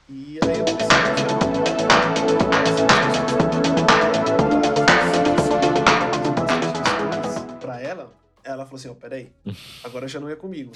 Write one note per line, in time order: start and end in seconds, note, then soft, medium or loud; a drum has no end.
0.42 0.51 A1 loud
0.42 4.35 E3 medium
0.42 4.35 A3 medium
0.42 4.35 B3 medium
0.42 4.35 C#4 medium
0.42 0.76 C#4 medium
0.42 4.35 A4 medium
0.42 0.76 A4 medium
0.42 0.76 B4 medium
0.42 0.76 E5 medium
0.42 kick loud
0.42 closed hi-hat medium
0.54 0.63 A1 medium
0.54 closed hi-hat soft
0.67 0.76 A1 medium
0.67 closed hi-hat medium
0.79 0.88 A1 medium
0.79 2.38 C#4 medium
0.79 2.38 A4 medium
0.79 2.38 B4 medium
0.79 2.38 E5 medium
0.79 closed hi-hat medium
0.91 1.01 C#2 loud
0.91 kick loud
0.91 clap loud
0.91 closed hi-hat medium
1.04 1.13 C#2 medium
1.04 closed hi-hat soft
1.17 1.25 C#2 medium
1.17 closed hi-hat loud
1.29 1.38 C#2 medium
1.29 closed hi-hat medium
1.41 1.50 A1 loud
1.41 kick loud
1.41 closed hi-hat medium
1.54 1.63 A1 medium
1.54 closed hi-hat soft
1.66 1.75 A1 medium
1.66 closed hi-hat loud
1.79 1.87 A1 medium
1.79 closed hi-hat medium
1.91 2.00 A1 loud
1.91 kick loud
1.91 clap loud
1.91 closed hi-hat medium
2.02 2.12 A1 medium
2.02 closed hi-hat soft
2.16 2.25 A1 medium
2.16 closed hi-hat loud
2.28 2.37 A1 medium
2.28 closed hi-hat medium
2.40 2.49 A1 loud
2.40 2.75 C#4 medium
2.40 2.75 A4 medium
2.40 2.75 B4 medium
2.40 2.75 E5 loud
2.40 kick loud
2.40 closed hi-hat medium
2.53 2.62 A1 medium
2.53 clap soft
2.53 closed hi-hat soft
2.65 2.74 A1 medium
2.65 closed hi-hat loud
2.77 2.87 A1 medium
2.77 3.86 C#4 medium
2.77 3.86 A4 medium
2.77 3.86 B4 medium
2.77 3.86 E5 medium
2.77 closed hi-hat medium
2.90 2.99 C#2 loud
2.90 kick loud
2.90 clap loud
2.90 closed hi-hat medium
3.02 3.11 C#2 medium
3.02 closed hi-hat soft
3.14 3.24 C#2 loud
3.14 closed hi-hat loud
3.27 3.36 C#2 medium
3.27 closed hi-hat medium
3.40 3.48 E2 loud
3.40 kick loud
3.40 closed hi-hat medium
3.52 3.61 E2 medium
3.52 closed hi-hat soft
3.64 3.73 E2 medium
3.64 closed hi-hat loud
3.77 3.86 E2 medium
3.77 kick medium
3.77 closed hi-hat medium
3.89 3.98 A1 loud
3.89 4.36 C#4 medium
3.89 4.36 A4 medium
3.89 4.36 B4 medium
3.89 4.36 E5 medium
3.89 kick loud
3.89 clap loud
3.89 closed hi-hat medium
4.01 4.10 A1 medium
4.01 closed hi-hat soft
4.14 4.23 A1 medium
4.14 closed hi-hat medium
4.26 4.35 A1 medium
4.26 closed hi-hat medium
4.39 4.48 D2 loud
4.39 6.35 F3 medium
4.39 4.50 A3 loud
4.39 6.35 A3 medium
4.39 6.35 D4 medium
4.39 4.73 D4 medium
4.39 4.73 F4 medium
4.39 4.73 A4 medium
4.39 4.73 F5 medium
4.39 kick loud
4.39 closed hi-hat medium
4.51 4.60 D2 medium
4.51 4.63 D4 loud
4.51 closed hi-hat soft
4.63 4.72 D2 medium
4.63 4.68 F4 loud
4.63 closed hi-hat medium
4.76 4.85 D2 medium
4.76 6.34 D4 medium
4.76 6.34 F4 medium
4.76 6.34 A4 medium
4.76 4.87 A4 loud
4.76 6.34 F5 medium
4.76 closed hi-hat medium
4.88 4.97 F2 loud
4.88 5.00 D5 medium
4.88 kick loud
4.88 clap loud
4.88 closed hi-hat medium
5.01 5.10 F2 medium
5.01 5.08 A4 medium
5.01 closed hi-hat medium
5.13 5.22 F2 medium
5.13 5.21 F4 loud
5.13 closed hi-hat loud
5.25 5.34 F2 medium
5.25 5.33 D4 loud
5.25 closed hi-hat medium
5.38 5.47 D2 loud
5.38 5.49 A3 loud
5.38 kick loud
5.38 closed hi-hat medium
5.50 5.59 D2 medium
5.50 5.62 D4 loud
5.50 closed hi-hat soft
5.62 5.72 D2 medium
5.62 5.67 F4 loud
5.62 closed hi-hat loud
5.75 5.84 D2 medium
5.75 5.80 A4 medium
5.75 closed hi-hat medium
5.88 5.96 D2 loud
5.88 5.99 D5 medium
5.88 kick loud
5.88 clap loud
5.88 closed hi-hat medium
6.00 6.09 D2 medium
6.00 6.08 A4 medium
6.00 closed hi-hat soft
6.12 6.21 D2 medium
6.12 6.17 F4 loud
6.12 closed hi-hat loud
6.25 6.34 D2 medium
6.25 6.32 D4 loud
6.25 closed hi-hat medium
6.37 6.46 E2 loud
6.37 8.34 E3 medium
6.37 6.49 G#3 loud
6.37 8.34 G#3 medium
6.37 8.34 B3 medium
6.37 6.71 B3 medium
6.37 6.71 E4 medium
6.37 6.71 G#4 medium
6.37 6.71 E5 medium
6.37 kick loud
6.37 closed hi-hat medium
6.50 6.58 E2 medium
6.50 6.61 B3 loud
6.50 clap soft
6.50 closed hi-hat soft
6.62 6.71 E2 medium
6.62 6.67 E4 loud
6.62 closed hi-hat loud
6.74 6.83 E2 medium
6.74 7.83 B3 medium
6.74 7.83 E4 medium
6.74 7.83 G#4 medium
6.74 6.86 G#4 loud
6.74 7.83 E5 medium
6.74 closed hi-hat medium
6.87 6.96 G#2 loud
6.87 6.98 B4 medium
6.87 kick loud
6.87 clap loud
6.87 closed hi-hat medium
6.99 7.08 G#2 medium
6.99 7.07 G#4 medium
6.99 closed hi-hat soft
7.12 7.20 G#2 medium
7.12 7.19 E4 loud
7.12 closed hi-hat medium
7.23 7.33 G#2 medium
7.23 7.31 B3 loud
7.23 kick medium
7.23 closed hi-hat medium
7.36 7.45 B1 loud
7.36 7.48 G#3 loud
7.36 kick loud
7.36 closed hi-hat medium
7.49 7.58 B1 medium
7.49 7.60 B3 loud
7.49 closed hi-hat soft
7.61 7.70 B1 medium
7.61 7.72 B4 loud
7.61 closed hi-hat medium
7.74 7.82 B1 medium
7.74 7.81 G#4 medium
7.74 kick medium
7.74 closed hi-hat medium
7.86 7.95 E2 loud
7.86 8.33 B3 medium
7.86 8.33 E4 medium
7.86 7.94 G#4 medium
7.86 8.33 G#4 medium
7.86 8.33 E5 medium
7.86 kick loud
7.86 clap loud
7.86 closed hi-hat medium
7.98 8.07 E2 medium
7.98 8.10 G#3 loud
7.98 closed hi-hat soft
8.11 8.20 E2 medium
8.11 8.18 E4 loud
8.11 closed hi-hat loud
8.23 8.32 E2 medium
8.23 8.28 G#4 medium
8.23 closed hi-hat medium